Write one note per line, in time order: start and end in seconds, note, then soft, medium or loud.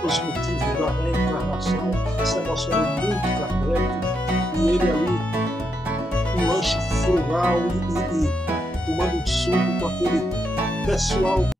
0.00 0.18 E2 medium
0.00 0.33 E2 medium
0.00 0.19 B3 medium
0.00 0.32 G#4 medium
0.00 0.10 B4 loud
0.08 0.34 E3 medium
0.08 0.34 G#3 medium
0.08 0.18 B3 loud
0.08 0.35 B3 medium
0.08 0.34 E4 medium
0.08 0.18 E4 medium
0.08 0.35 E4 loud
0.08 0.18 B4 loud
0.08 0.37 F#5 medium
0.08 0.36 F#5 medium
0.08 0.18 G#5 loud
0.22 0.47 B4 medium
0.35 0.70 B1 medium
0.35 0.85 B2 loud
0.35 0.72 E4 medium
0.35 0.64 E5 loud
0.35 0.62 E5 medium
0.48 0.85 B4 medium
0.60 0.74 E3 medium
0.60 0.74 G#3 medium
0.60 0.70 B3 medium
0.60 0.74 B3 loud
0.60 0.70 E4 medium
0.60 0.74 E4 medium
0.60 0.88 G#4 medium
0.60 0.70 B4 medium
0.60 0.75 D#5 medium
0.60 0.70 G#5 medium
0.74 0.88 B3 medium
0.74 0.87 E4 medium
0.74 0.89 C#5 medium
0.74 0.90 C#5 medium
0.87 1.22 B1 medium
0.87 1.38 B2 medium
0.87 1.24 D#4 medium
0.87 1.67 B4 medium
1.13 1.26 F#3 medium
1.13 1.22 B3 medium
1.13 1.27 B3 loud
1.13 1.27 D#4 loud
1.13 1.23 F#4 loud
1.13 1.26 F#4 loud
1.13 1.51 B4 medium
1.13 1.23 D#5 loud
1.13 1.23 B5 loud
1.27 1.40 D#4 soft
1.27 1.52 F#4 medium
1.27 1.40 F#4 medium
1.40 1.75 F#1 medium
1.40 1.90 F#2 medium
1.40 1.65 D#4 medium
1.53 1.90 F#4 medium
1.65 1.79 F#3 loud
1.65 1.75 B3 medium
1.65 1.79 B3 medium
1.65 1.92 D#4 medium
1.65 1.79 D#4 loud
1.65 1.75 F#4 medium
1.65 1.77 F#4 loud
1.65 1.75 D#5 medium
1.65 1.76 B5 medium
1.79 1.93 B3 medium
1.79 1.93 D#4 medium
1.79 1.92 F#4 medium
1.92 2.28 A1 loud
1.92 2.42 A2 medium
1.92 2.29 E4 medium
1.92 2.05 C#5 medium
2.06 2.31 A4 medium
2.06 2.21 D#5 medium
2.06 2.19 D#5 medium
2.18 2.31 E3 loud
2.18 2.27 A3 loud
2.18 2.31 A3 medium
2.18 2.32 C#4 loud
2.18 2.28 E4 loud
2.18 2.30 E4 loud
2.18 2.56 B4 medium
2.18 2.28 C#5 medium
2.18 2.46 E5 medium
2.18 2.47 E5 medium
2.18 2.28 A5 loud
2.31 2.45 C#4 soft
2.31 2.44 E4 medium
2.31 2.57 A4 medium
2.45 2.80 E1 medium
2.45 2.95 E2 medium
2.45 2.70 E4 medium
2.45 2.74 C#5 medium
2.45 2.72 C#5 medium
2.58 2.95 A4 medium
2.70 2.83 E3 medium
2.70 2.80 A3 medium
2.70 2.84 A3 medium
2.70 2.84 C#4 loud
2.70 2.97 E4 medium
2.70 2.80 E4 medium
2.70 2.82 E4 medium
2.70 2.81 C#5 medium
2.70 2.98 E5 medium
2.70 2.81 A5 loud
2.83 2.98 C#4 medium
2.83 2.97 C#4 medium
2.83 2.97 E4 medium
2.97 3.33 B1 medium
2.97 3.47 B2 medium
2.97 3.34 D#4 medium
2.97 3.11 F#5 medium
2.97 3.13 F#5 medium
3.11 3.36 B3 medium
3.11 3.24 G#5 medium
3.11 3.24 G#5 loud
3.23 3.36 F#3 medium
3.23 3.32 B3 loud
3.23 3.36 B3 medium
3.23 3.36 D#4 loud
3.23 3.32 F#4 medium
3.23 3.48 F#4 medium
3.23 3.35 F#4 loud
3.23 3.33 D#5 loud
3.23 3.49 F#5 medium
3.23 3.33 B5 loud
3.36 3.62 B3 medium
3.36 3.50 D#4 soft
3.36 3.49 F#4 medium
3.50 3.85 F#1 medium
3.50 4.00 F#2 medium
3.50 3.87 F#4 medium
3.63 4.00 B3 medium
3.75 4.01 F#3 medium
3.75 3.85 B3 medium
3.75 4.01 B3 medium
3.75 4.01 D#4 loud
3.75 3.85 F#4 medium
3.75 4.02 F#4 loud
3.75 4.13 B4 medium
3.75 3.85 D#5 medium
3.75 3.85 B5 medium
3.90 4.26 F#4 medium
4.02 4.37 B1 medium
4.02 4.52 B2 medium
4.02 4.39 B3 medium
4.02 4.14 C#5 medium
4.02 4.15 C#5 loud
4.15 4.29 B4 loud
4.15 4.28 B4 medium
4.28 4.41 F#3 medium
4.28 4.37 B3 medium
4.28 4.41 B3 medium
4.28 4.41 D#4 medium
4.28 4.53 D#4 medium
4.28 4.37 F#4 medium
4.28 4.40 F#4 loud
4.28 4.38 D#5 loud
4.28 4.53 F#5 medium
4.28 4.55 F#5 medium
4.28 4.38 B5 loud
4.41 4.55 D#4 medium
4.41 4.54 F#4 medium
4.41 4.67 B4 medium
4.53 4.90 F#1 medium
4.53 5.04 F#2 medium
4.53 4.91 D#4 medium
4.53 4.81 D#5 medium
4.53 4.80 D#5 medium
4.68 5.05 B4 medium
4.80 5.05 F#3 medium
4.80 4.89 B3 medium
4.80 5.06 B3 medium
4.80 5.06 D#4 medium
4.80 4.90 F#4 medium
4.80 5.07 F#4 medium
4.80 5.06 F#4 medium
4.80 4.93 C#5 medium
4.80 4.90 D#5 loud
4.80 4.90 B5 loud
4.93 5.07 D#4 medium
4.93 5.07 B4 medium
5.06 5.42 A1 medium
5.06 5.57 A2 medium
5.06 5.44 C#4 medium
5.06 5.85 A4 medium
5.06 5.86 A4 medium
5.20 5.57 A4 medium
5.33 5.46 E3 medium
5.33 5.42 A3 loud
5.33 5.46 A3 loud
5.33 5.46 C#4 loud
5.33 5.42 E4 loud
5.33 5.59 E4 medium
5.33 5.45 E4 loud
5.33 5.42 C#5 loud
5.33 5.43 A5 loud
5.46 5.60 C#4 soft
5.46 5.59 E4 medium
5.46 5.72 B4 medium
5.60 5.95 E1 medium
5.60 6.09 E2 medium
5.60 5.96 E4 medium
5.73 6.10 B4 medium
5.85 5.98 E3 medium
5.85 5.95 A3 medium
5.85 5.98 A3 medium
5.85 5.99 C#4 medium
5.85 5.95 E4 medium
5.85 5.97 E4 loud
5.85 6.23 A4 medium
5.85 5.95 C#5 loud
5.85 5.95 A5 medium
5.98 6.12 C#4 medium
5.98 6.11 E4 medium
5.98 6.24 E4 medium
6.11 6.47 A1 medium
6.11 6.61 A2 medium
6.11 6.49 A3 medium
6.11 6.24 C#5 medium
6.11 6.24 C#5 loud
6.25 6.62 E4 medium
6.25 6.37 B4 medium
6.37 6.63 E3 medium
6.37 6.47 A3 medium
6.37 6.63 A3 medium
6.37 6.63 C#4 loud
6.37 6.47 E4 loud
6.37 6.64 E4 loud
6.37 6.75 A4 medium
6.37 6.47 C#5 loud
6.37 6.62 F#5 loud
6.37 6.62 F#5 medium
6.37 6.48 A5 loud
6.51 6.88 C#4 medium
6.64 6.87 G#1 medium
6.64 7.14 E2 loud
6.64 7.01 E4 medium
6.64 7.05 E5 loud
6.64 7.03 E5 medium
6.78 7.02 A4 medium
6.90 7.13 A1 medium
6.90 7.03 E3 medium
6.90 6.99 A3 medium
6.90 7.03 A3 medium
6.90 7.17 C#4 medium
6.90 7.04 C#4 loud
6.90 7.00 E4 medium
6.90 7.02 E4 loud
6.90 7.00 C#5 medium
6.90 7.00 A5 medium
7.03 7.17 C#4 medium
7.03 7.16 E4 medium
7.03 7.17 A4 medium
7.03 7.16 C#5 medium
7.03 7.18 C#5 loud
7.16 7.52 B1 medium
7.16 7.67 B2 medium
7.16 7.54 B3 medium
7.16 7.95 B4 medium
7.30 7.67 F#4 medium
7.43 7.68 F#3 medium
7.43 7.52 B3 loud
7.43 7.68 B3 loud
7.43 7.68 D#4 medium
7.43 7.69 D#4 medium
7.43 7.52 F#4 loud
7.43 7.69 F#4 medium
7.43 7.52 D#5 medium
7.43 7.53 B5 loud
7.56 7.81 B4 medium
7.69 8.04 F#1 medium
7.69 8.19 F#2 medium
7.69 8.06 D#4 medium
7.82 8.19 B4 medium
7.95 8.08 F#3 medium
7.95 8.04 B3 medium
7.95 8.08 B3 medium
7.95 8.09 D#4 medium
7.95 8.22 F#4 medium
7.95 8.04 F#4 medium
7.95 8.07 F#4 loud
7.95 8.05 D#5 medium
7.95 8.05 B5 medium
8.08 8.22 D#4 medium
8.08 8.22 D#4 soft
8.08 8.21 F#4 medium
8.21 8.71 E2 medium
8.21 8.57 E2 medium
8.21 8.50 C#5 medium
8.47 8.72 E3 medium
8.47 8.73 G#3 loud
8.47 8.56 B3 medium
8.47 8.54 B3 medium
8.47 8.73 B3 loud
8.47 8.57 E4 medium
8.47 8.54 E4 medium
8.47 8.73 E4 medium
8.47 8.54 G#4 medium
8.47 8.57 B4 loud
8.47 8.74 B4 medium
8.47 8.57 G#5 loud
8.74 8.96 D#2 medium
8.74 8.99 G#2 medium
8.74 9.23 F#5 medium
8.99 9.22 C#2 medium
8.99 9.25 A2 medium
8.99 9.09 B3 medium
8.99 9.06 B3 medium
8.99 9.09 E4 medium
8.99 9.07 E4 medium
8.99 9.07 G#4 medium
8.99 9.09 B4 medium
8.99 9.09 G#5 loud
9.26 9.61 B1 medium
9.26 9.76 B2 medium
9.26 9.81 E5 loud
9.52 9.77 F#3 medium
9.52 9.61 B3 loud
9.52 9.77 B3 medium
9.52 9.59 B3 medium
9.52 9.78 D#4 loud
9.52 9.59 D#4 medium
9.52 9.61 F#4 medium
9.52 9.78 F#4 loud
9.52 9.59 F#4 medium
9.52 9.62 D#5 loud
9.52 9.62 B5 loud
9.79 10.14 F#1 medium
9.79 10.29 F#2 medium
9.79 10.19 D#5 loud
10.04 10.18 F#3 medium
10.04 10.14 B3 medium
10.04 10.18 B3 medium
10.04 10.11 B3 medium
10.04 10.18 D#4 loud
10.04 10.12 D#4 medium
10.04 10.14 F#4 medium
10.04 10.12 F#4 medium
10.04 10.17 F#4 medium
10.04 10.14 D#5 medium
10.04 10.15 B5 loud
10.18 10.32 D#4 medium
10.18 10.31 F#4 medium
10.31 10.66 A1 medium
10.31 10.81 A2 medium
10.31 10.46 D#5 medium
10.45 10.60 C#5 loud
10.57 10.82 E3 medium
10.57 10.66 A3 loud
10.57 10.83 A3 loud
10.57 10.83 C#4 medium
10.57 10.64 C#4 medium
10.57 10.67 E4 loud
10.57 10.83 E4 loud
10.57 10.64 E4 medium
10.57 10.64 A4 medium
10.57 10.67 C#5 loud
10.57 10.86 A5 loud
10.57 10.67 A5 loud
10.84 11.19 E1 medium
10.84 11.34 E2 loud
10.84 11.12 G#5 loud
11.09 11.23 E3 medium
11.09 11.19 A3 medium
11.09 11.23 A3 loud
11.09 11.16 C#4 medium
11.09 11.23 C#4 medium
11.09 11.19 E4 medium
11.09 11.16 E4 medium
11.09 11.22 E4 loud
11.09 11.17 A4 medium
11.09 11.19 C#5 loud
11.09 11.24 F#5 medium
11.09 11.19 A5 loud
11.23 11.37 C#4 medium
11.23 11.36 E4 medium
11.23 11.36 E5 medium
11.36 11.52 B1 loud
11.36 11.52 B2 medium
11.36 11.52 D#5 loud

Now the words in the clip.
os motivos da reencarnação, se emocionou muito Kardec, e ele ali, um lanche frugal e, e, e tomando um suco com aquele pessoal